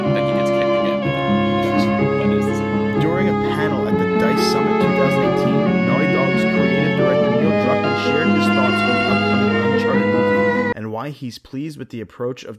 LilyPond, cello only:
\new Staff \with { instrumentName = "Cello" } { \time 4/4 \key fis \minor \tempo 4 = 68 eis'4 eis'4 gis'8 a'8 gis'4 | a'8 gis'4. fis'4 a'4 | aes'4 f'8 fis'8 aes'8 ais'8 ces''4 | }